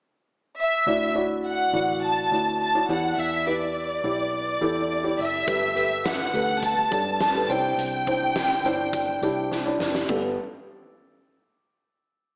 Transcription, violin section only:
0.59 1.12 E5 medium
1.47 1.99 F#5 medium
2.04 2.57 A5 medium
2.62 2.88 A5 medium
2.91 3.17 F#5 medium
3.19 3.47 E5 medium
3.49 5.20 D5 medium
5.21 6.06 E5 medium
6.06 6.63 F#5 medium
6.63 7.20 A5 medium
7.21 7.48 A5 medium
7.50 9.52 G5 medium

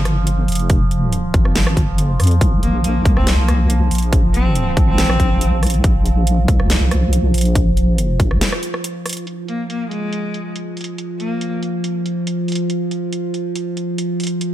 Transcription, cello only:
2.63 2.82 A#3 medium
2.84 3.03 A#3 medium
3.17 3.36 C4 medium
3.38 3.70 A#3 medium
4.34 4.67 C4 medium
4.88 5.48 C4 medium
9.48 9.68 A#3 medium
9.70 9.89 A#3 medium
9.91 10.51 G#3 medium
11.20 11.52 A#3 medium

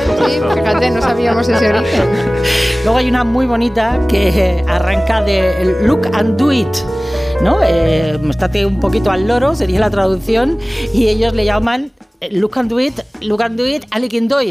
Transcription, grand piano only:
0.05 3.88 B3 soft
0.05 3.90 D#4 soft
0.05 0.81 F#4 soft
0.05 0.41 G#4 medium
0.05 0.28 D#5 medium
0.25 0.36 B4 medium
0.43 0.73 G#4 medium
0.57 0.78 E4 medium
0.82 0.99 F#4 medium
1.06 1.36 G#4 medium
1.30 1.64 B4 medium
1.53 1.75 C#5 medium
1.65 3.91 E4 soft
1.65 2.01 G#4 soft
1.78 1.95 A#4 medium
2.02 2.32 G#4 medium
2.27 2.48 B4 medium
3.89 5.85 B3 soft
3.89 5.86 D#4 soft
3.89 5.87 E4 soft
3.94 5.87 F#4 medium
3.94 4.72 B4 medium
4.69 4.86 D#5 medium
4.94 5.24 E5 medium
5.18 5.52 D#5 medium
5.40 5.62 C#5 medium
5.67 5.83 B4 medium
5.81 7.79 A#3 soft
5.81 6.15 D4 soft
5.88 7.83 E4 soft
5.88 6.64 A4 medium
5.88 6.21 A#4 medium
6.17 6.50 D4 soft
6.39 6.61 F#4 medium
6.65 6.81 A4 medium
6.87 7.18 A#4 medium
7.13 7.48 D5 medium
7.35 7.58 C5 medium
7.62 7.79 E5 medium
7.86 8.78 D#5 medium
8.75 11.65 A#2 soft
8.75 11.65 C#4 soft
8.83 11.65 D#4 soft
8.83 11.65 F#4 soft
10.27 10.95 G#4 soft
10.76 11.52 A#4 soft
11.23 11.65 B4 soft

